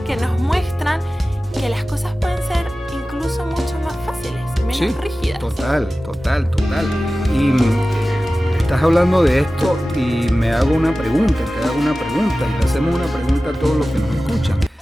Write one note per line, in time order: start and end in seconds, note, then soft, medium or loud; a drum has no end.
0.00 0.17 D#1 medium
0.00 0.50 G#2 soft
0.00 0.40 G#3 soft
0.00 0.20 A3 medium
0.00 0.50 C4 soft
0.00 0.20 F#4 soft
0.00 0.40 F#4 soft
0.00 0.20 A4 medium
0.00 0.22 A4 medium
0.00 0.41 A4 soft
0.00 0.41 C5 medium
0.19 0.50 E1 medium
0.19 0.52 F#3 soft
0.19 0.55 F#4 medium
0.19 0.52 F#4 medium
0.19 closed hi-hat soft
0.52 1.17 F1 medium
0.52 1.55 G#3 medium
0.52 1.41 F4 medium
0.52 1.41 G#4 medium
0.52 1.51 G#4 medium
0.52 1.55 G#4 medium
0.52 1.41 C5 soft
0.52 1.41 F5 medium
0.52 kick medium
0.52 closed hi-hat medium
0.56 1.52 C4 soft
0.56 1.52 C#4 soft
0.87 closed hi-hat soft
1.20 1.52 G1 medium
1.20 kick medium
1.20 closed hi-hat medium
1.51 1.85 G#1 medium
1.51 2.41 F4 medium
1.51 2.41 G#4 medium
1.51 2.42 C5 medium
1.51 2.42 D#5 medium
1.51 closed hi-hat medium
1.56 snare medium
1.87 2.19 G#1 medium
1.87 closed hi-hat soft
2.22 2.53 A1 medium
2.22 3.21 C#4 medium
2.22 3.20 F4 medium
2.22 3.20 G#4 medium
2.22 3.26 C#5 medium
2.22 3.21 C#5 medium
2.22 kick medium
2.22 closed hi-hat medium
2.54 3.18 A#1 medium
2.54 3.52 A#2 soft
2.54 3.43 F4 medium
2.54 3.43 G#4 medium
2.54 3.44 A#4 medium
2.54 3.44 C#5 medium
2.54 kick medium
2.54 closed hi-hat medium
2.89 closed hi-hat soft
3.23 3.54 C2 medium
3.23 3.58 A#3 medium
3.23 3.55 A#4 medium
3.23 3.58 A#4 medium
3.23 closed hi-hat soft
3.56 3.87 C#2 medium
3.56 5.89 C#4 soft
3.56 4.44 F4 soft
3.56 5.88 F4 medium
3.56 4.44 G#4 soft
3.56 4.45 A#4 soft
3.56 4.45 D#5 medium
3.56 snare medium
3.56 closed hi-hat medium
3.60 5.94 F3 medium
3.60 5.90 G#3 soft
3.60 5.94 F4 medium
3.89 4.21 A#1 medium
3.89 closed hi-hat soft
4.23 4.55 B1 medium
4.23 closed hi-hat medium
4.56 5.20 C2 medium
4.56 5.54 C3 medium
4.56 5.45 F4 medium
4.56 5.45 G4 medium
4.56 5.46 A#4 medium
4.56 5.46 C5 medium
4.56 kick medium
4.56 closed hi-hat medium
4.90 closed hi-hat soft
5.24 5.55 C#2 medium
5.24 kick medium
5.24 closed hi-hat medium
5.57 5.89 C2 medium
5.57 6.55 C3 medium
5.57 6.46 G4 medium
5.57 6.46 A#4 medium
5.57 6.47 C5 medium
5.57 6.46 E5 medium
5.57 snare medium
5.57 closed hi-hat medium
5.91 6.22 D#1 medium
5.91 closed hi-hat soft
6.24 6.56 E1 medium
6.24 kick medium
6.24 closed hi-hat soft
6.57 7.55 F1 medium
6.57 7.23 G3 medium
6.57 7.58 G#3 medium
6.57 7.47 G#3 medium
6.57 7.46 D#4 medium
6.57 7.57 D#4 medium
6.57 7.46 F4 medium
6.57 7.47 G4 medium
6.57 7.23 G4 medium
6.57 10.57 F5 medium
6.57 7.58 G5 medium
6.57 7.58 D#6 medium
6.57 kick loud
6.57 crash loud
6.61 7.27 C4 medium
6.92 ride bell soft
7.25 7.60 C4 medium
7.25 7.60 C5 medium
7.25 kick medium
7.25 ride bell soft
7.58 8.22 G#1 medium
7.58 8.56 G#2 medium
7.58 8.61 A#3 medium
7.58 8.47 C4 medium
7.58 8.57 D#4 medium
7.58 8.47 F#4 medium
7.58 8.59 F#4 medium
7.58 8.57 F#4 medium
7.58 7.66 G#4 medium
7.58 8.59 A#4 medium
7.58 8.61 A#4 loud
7.58 8.47 F5 medium
7.58 8.60 C6 medium
7.58 snare medium
7.58 ride bell medium
7.67 8.51 A#4 medium
7.92 ride bell soft
8.27 8.58 E1 medium
8.27 ride bell soft
8.58 10.24 F1 medium
8.58 9.47 C#3 medium
8.58 9.48 D#4 medium
8.58 9.48 F4 medium
8.58 10.58 G#4 medium
8.58 9.48 C5 medium
8.58 12.57 D#5 medium
8.58 kick loud
8.58 ride bell medium
8.62 10.29 G#3 medium
8.62 10.25 C4 medium
8.62 10.25 C#4 medium
8.62 10.29 G#4 medium
8.93 ride bell soft
9.27 kick medium
9.27 ride bell soft
9.59 10.47 C#3 medium
9.59 10.48 D#4 medium
9.59 9.67 E4 medium
9.59 10.48 C5 medium
9.59 ride bell medium
9.63 10.52 F4 medium
9.63 snare medium
9.94 ride bell soft
10.28 10.59 A1 loud
10.28 kick medium
10.28 ride bell soft
10.60 12.25 A#1 loud
10.60 11.58 A#2 medium
10.60 11.48 C4 medium
10.60 11.49 D#4 medium
10.60 11.59 D#4 medium
10.60 11.50 G#4 medium
10.60 10.69 A4 medium
10.60 12.60 A#4 medium
10.60 12.60 G#5 medium
10.60 12.60 C6 medium
10.60 kick loud
10.60 ride bell medium
10.64 11.26 G#3 medium
10.64 11.32 C4 medium
10.64 11.26 G#4 medium
10.69 11.53 A#4 medium
10.95 ride bell soft
11.28 11.64 C4 medium
11.28 11.64 C5 medium
11.28 kick medium
11.28 ride bell soft
11.61 12.49 C4 medium
11.61 12.49 D#4 medium
11.61 12.49 G#4 medium
11.61 12.50 A#4 medium
11.61 snare medium
11.61 ride bell medium
11.65 12.64 A#3 medium
11.65 12.60 D#4 medium
11.65 12.60 F4 medium
11.65 12.64 A#4 loud
11.95 ride bell soft
12.30 12.60 B1 loud
12.30 ride bell soft
12.61 13.59 C2 loud
12.61 13.58 C3 medium
12.61 13.49 C4 medium
12.61 13.59 C4 medium
12.61 13.50 F4 medium
12.61 13.59 F4 medium
12.61 12.69 G4 medium
12.61 13.61 G#4 medium
12.61 13.61 C5 medium
12.61 13.50 C5 medium
12.61 13.61 F5 medium
12.61 14.61 C6 medium
12.61 kick loud
12.61 ride bell medium
12.66 13.39 G#3 medium
12.66 13.39 G#4 medium
12.66 13.53 G#4 medium
12.95 ride bell soft
13.29 kick medium
13.29 ride bell soft
13.61 14.25 C2 loud
13.61 14.59 C3 medium
13.61 14.49 C#4 medium
13.61 14.62 C#4 medium
13.61 14.50 E4 medium
13.61 14.62 A#4 medium
13.61 14.50 A#4 medium
13.61 13.69 B4 medium
13.61 14.62 E5 medium
13.61 snare medium
13.70 14.54 C5 medium
13.81 snare medium
13.96 high tom medium
14.12 mid tom medium
14.29 14.60 E1 loud
14.29 mid tom medium
14.45 floor tom medium
14.61 14.67 F1 medium
14.61 14.67 G#3 medium
14.61 14.67 D#4 medium
14.61 14.67 F4 medium
14.61 14.67 G4 medium
14.61 14.67 F5 medium
14.61 14.67 G5 medium
14.61 14.67 D#6 medium
14.61 kick loud
14.61 crash medium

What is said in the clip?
que nos muestran que las cosas pueden ser incluso mucho más fáciles, menos Sí, rígidas. Total, total, total. Y mm, eh, estás hablando de esto y me hago una pregunta y te hago una pregunta y le hacemos una pregunta a todos los que nos escuchan.